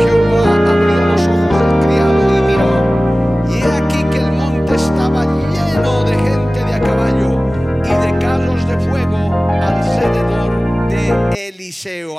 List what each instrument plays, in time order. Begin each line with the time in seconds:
Already playing: grand piano A#2 G#3 D4 F4 A#4, tonewheel organ D3 G#3 A#3 F4, saxophone section D4 F4 A#4
0.10 fingered electric bass G#1
0.44 fingered electric bass F2, grand piano G#3 D4 F4 G#4, saxophone section D4 F4 G#4
1.17 saxophone section F4
1.50 fingered electric bass D#2, tonewheel organ D#3 A#3 C4 G4, grand piano D#3 G3 C4 D#4 G#4, saxophone section A#3 C4 G4
1.60 grand piano A#4
2.21 fingered electric bass C2
2.56 fingered electric bass A#1, grand piano G3 C4 D#4 C5
3.62 fingered electric bass D#2, tonewheel organ D#3 A#3 G4 D5, grand piano D#3 G3 D4 D#4 A#4
4.68 fingered electric bass D#2, grand piano D#3 F#3 C#4 D#4 A#4, tonewheel organ D#3 A#3 C#4 F4
4.74 grand piano G3, tonewheel organ G4
5.41 fingered electric bass G1
5.74 fingered electric bass G#1, grand piano G#2 G#3 D#4 F4 A#4, tonewheel organ F3 B3 D#4 G#4
5.85 grand piano B4
6.81 fingered electric bass C2, grand piano C3 A#3 E4 G#4, tonewheel organ G#3 C4 E4 A#4
6.85 grand piano C5
7.54 fingered electric bass E1
7.88 fingered electric bass F1, tonewheel organ G#3 D#4 C5, grand piano C4 F4 G#4 D#5
7.92 tonewheel organ F4
9.32 grand piano C5 F5
9.49 tonewheel organ D5 G5, grand piano D#5 G#5
9.67 fingered electric bass A1, tonewheel organ C5 F5, grand piano D5 G5
9.86 tonewheel organ A#4 D#5, grand piano C5 F5
10.01 fingered electric bass A#1, grand piano A#2 A#3 F4 G#4 D5, tonewheel organ G#3 D4 F4 A#4
11.09 grand piano A#3 F4 G#4 C5